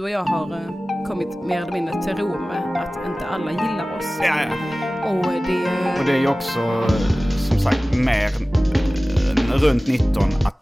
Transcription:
0.25 synth keys D3 G3 A#3, string section G3 A#3 D4 A#4, guzheng G4, synth pluck A5
0.29 synth keys D4
0.48 guzheng A4
0.68 guzheng A#4
0.89 synth pluck G5
1.20 guzheng C5
1.41 guzheng A#4
1.51 synth pluck F5
1.72 synth pluck G5
1.90 synth keys F3 G#3 C4, string section F3 C4 D#4 G#4, guzheng G#4, synth pluck G#5
1.95 synth keys D#4
2.13 guzheng A#4
2.34 guzheng C5
2.54 synth pluck G5
2.65 guzheng A#4
2.75 guzheng C5, synth pluck F5
2.96 guzheng G#4
3.17 guzheng C5
3.36 synth keys F3 G#3 C4 D#4
3.56 synth keys D#3 G3 A#3, string section G3 A#3 A#4, guzheng D#5, synth pluck A5
3.60 synth keys D#4
3.79 guzheng A4
3.99 guzheng A#4
4.20 synth pluck G5
4.51 guzheng C5
4.60 synth keys D#3 G3 A#3 D#4
4.72 guzheng A#4
4.82 synth pluck F5
5.03 synth pluck G5
5.21 synth keys F3 A3 C4, string section F3 A3 C4 A4, guzheng A4, synth pluck A5, riser
5.26 synth keys F4
5.44 guzheng A#4
5.65 guzheng C5
5.86 synth pluck G5
5.96 guzheng A#4
6.06 guzheng C5
6.27 guzheng A4, synth pluck F5
6.48 guzheng C5
6.87 808-style bass G1, synth keys D3 G3 A#3, kick, closed hi-hat, crash
6.91 synth keys D4
6.99 closed hi-hat
7.10 808-style bass G1, kick, closed hi-hat
7.20 closed hi-hat
7.30 closed hi-hat
7.37 closed hi-hat
7.44 closed hi-hat
7.51 808-style bass G2, kick, closed hi-hat
7.62 closed hi-hat
7.71 808-style bass A#1, finger snap, snare, closed hi-hat
7.82 closed hi-hat
7.93 808-style bass G1, kick, closed hi-hat
8.03 closed hi-hat
8.13 closed hi-hat
8.20 closed hi-hat
8.27 closed hi-hat
8.34 closed hi-hat
8.53 808-style bass G#1, synth keys F3 G#3 C4, kick, closed hi-hat
8.57 synth keys D#4
8.65 closed hi-hat
8.75 808-style bass G#1, finger snap, kick, snare, closed hi-hat
8.86 closed hi-hat
8.96 closed hi-hat
9.03 closed hi-hat
9.10 closed hi-hat
9.17 808-style bass G#1, kick, open hi-hat
9.27 closed hi-hat
9.37 finger snap, snare, closed hi-hat
9.48 closed hi-hat
9.58 808-style bass G#1, kick, closed hi-hat
9.68 closed hi-hat
9.79 closed hi-hat
9.86 closed hi-hat
9.93 closed hi-hat
9.98 808-style bass G#1, synth keys F3 G#3 C4 D#4, kick, closed hi-hat
10.18 808-style bass D#1, synth keys D#3 G3 A#3, kick, closed hi-hat
10.23 synth keys D#4
10.31 closed hi-hat
10.41 808-style bass D#1, kick, closed hi-hat

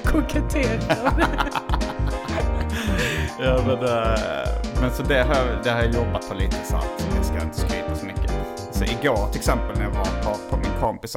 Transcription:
0.04 analog synth bass G1, grand piano C4 D#4 F4 A#4 D5, kick, closed hi-hat, tambourine
0.34 analog synth bass A#1, kick, closed hi-hat
0.52 string section D#4 F4 A#4 D5, kick, closed hi-hat
0.63 analog synth bass A#1, grand piano C4 D#4 F4 A#4 D5, snare, clap, closed hi-hat, tambourine
0.81 snare
0.92 open hi-hat, tambourine
1.10 analog synth bass G1, kick, closed hi-hat
1.22 analog synth bass F1, grand piano C4 D#4 F4 G#4 D#5, closed hi-hat, tambourine
1.51 closed hi-hat, tambourine
1.69 analog synth bass F1, kick, closed hi-hat
1.80 analog synth bass G#1, grand piano C4 D#4 F4 G#4 D#5, snare, clap, closed hi-hat, tambourine
1.99 analog synth bass G#1, kick
2.10 string section D#4 F4 G#4 C5, open hi-hat, tambourine
2.28 analog synth bass E2, snare, closed hi-hat
2.39 analog synth bass D#2, grand piano A#3 D4 D#4 G4 D5, kick, closed hi-hat, tambourine
2.70 closed hi-hat
2.87 analog synth bass F2, string section D#4 G4 A#4 D5, kick, closed hi-hat
2.99 analog synth bass D#2, snare, clap, closed hi-hat, tambourine
3.17 analog synth bass D#2, grand piano F5 A#5
3.28 grand piano G5 C6, closed hi-hat, tambourine
3.46 analog synth bass D#2, grand piano F5 A#5, kick, closed hi-hat
3.57 analog synth bass G2, grand piano B3 F4 G4 G#4 C5, closed hi-hat, tambourine
3.65 grand piano D5
3.86 analog synth bass G2, closed hi-hat, tambourine
4.05 analog synth bass G2, kick, closed hi-hat
4.16 grand piano D5 G#5, snare, clap, closed hi-hat, tambourine
4.45 grand piano B4 F5, kick, open hi-hat, tambourine
4.64 grand piano G#4 D5, snare, closed hi-hat
4.75 analog synth bass G1, grand piano C4 D#4 F4 A#4 D5, kick, closed hi-hat, tambourine
5.04 analog synth bass A#1, kick, closed hi-hat
5.22 string section D#4 F4 A#4 D5, kick, closed hi-hat
5.34 analog synth bass A#1, grand piano C4 D#4 F4 A#4 D5, snare, clap, closed hi-hat, tambourine
5.63 closed hi-hat, tambourine
5.81 analog synth bass G1, kick, closed hi-hat
5.92 analog synth bass F1, grand piano C4 D#4 F4 G#4 D#5, closed hi-hat, tambourine
6.22 closed hi-hat, tambourine
6.40 analog synth bass F1, kick, closed hi-hat
6.51 analog synth bass G#1, grand piano C4 D#4 F4 G#4 D#5 G#5, snare, clap, closed hi-hat, tambourine
6.70 analog synth bass G#1, grand piano F5, kick
6.81 string section D#4 F4 G#4 C5, grand piano D#5, open hi-hat, tambourine
6.99 analog synth bass E2, snare, closed hi-hat
7.10 analog synth bass D#2, grand piano A#3 D4 D#4 F4 D5, kick, closed hi-hat, tambourine
7.18 grand piano G4
7.40 closed hi-hat
7.58 analog synth bass F2, string section D#4 G4 A#4 D5, kick, closed hi-hat
7.69 analog synth bass D#2, grand piano A#3 D4 D#4 G4 D5, snare, clap, closed hi-hat, tambourine
7.88 analog synth bass D#2
7.98 closed hi-hat, tambourine
8.16 analog synth bass D#2, kick, closed hi-hat
8.28 analog synth bass G1, grand piano B3 F4 G4 G#4 D5, closed hi-hat, tambourine
8.57 analog synth bass G2, closed hi-hat, tambourine
8.75 analog synth bass G2, kick, closed hi-hat
8.87 grand piano B3 F4 G4 G#4 D5, snare, clap, closed hi-hat, tambourine
9.16 kick, open hi-hat, tambourine
9.34 snare, closed hi-hat
9.46 analog synth bass G1, grand piano C4 D4 F4 A#4 D5, kick, closed hi-hat, tambourine
9.53 grand piano D#4
9.75 analog synth bass A#1, kick, closed hi-hat
9.93 string section D#4 F4 A#4 D5, kick, closed hi-hat
10.05 analog synth bass A#1, grand piano C4 D#4 F4 A#4 D5, snare, clap, closed hi-hat, tambourine
10.23 snare
10.34 open hi-hat, tambourine
10.52 analog synth bass G1, kick, closed hi-hat
10.63 analog synth bass F1, grand piano C4 D#4 F4 A#4 D5, snare, closed hi-hat

